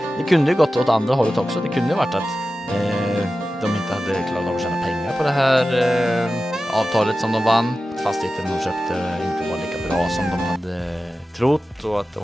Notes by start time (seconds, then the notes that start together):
Already playing: C3 D#3 C4 D4 G4 A5
0.02 G3 C4 D4
0.25 D#3 C4 D4 G4 G5
0.50 G3 C4 D4 G4
0.74 D#3 G3 C4 D4 G4
1.00 C4 D4 G4
1.23 A#2 D3 F3 A#3 C4 F4
1.48 A#3 C4 F4
1.72 F3 A#3 C4 F4 G5
1.96 A#3 A5
2.19 F3 A#3 C4 F4
2.23 A#5
2.68 A#2 D3 F3 A#3 C4 F4 F5
2.92 A#3 C4 F4
3.16 F3 A#3 C4 F4
3.40 F3 A#3 C4 F4
3.64 F3 A#3 C4 F4 D5
3.89 F3 A#3 C4 F4
4.13 F2 C3 F3 A3 C4 F4 A4 A5
4.60 F3 A3 C4 F4 A5
4.84 F3 A3 C4 F4
5.08 F3 A3 C4 F4 G5
5.31 A3 C4 F4 F5
5.35 F3
5.55 F2 C3 F3 A3 C4 F4 F5
5.80 F5
6.05 F3 A3 C4 F4
6.27 D#5
6.52 F3 A3 C4 F4 D5
6.78 F3 A3 C4 F4
7.01 D#3 G3 A#3 D#4 G4 A#4 A5
7.48 D#3 A#3 D#4 G4
7.96 D#3 A#3 D#4 G4 G5
8.21 A#5
8.45 D#3 A#3 D#4 G4 G5
8.69 A5
8.93 D#3 A#3 D#4 G4 G5
9.18 A#3 D#4 G4 G5
9.41 D#3 A#3 D#4 G4 D#5
9.66 A#3 D#4 G4
9.90 F2 C3 F3 A3 C4 A4 A5
10.16 C4
10.38 F3 A3 C4 F4 A4 A5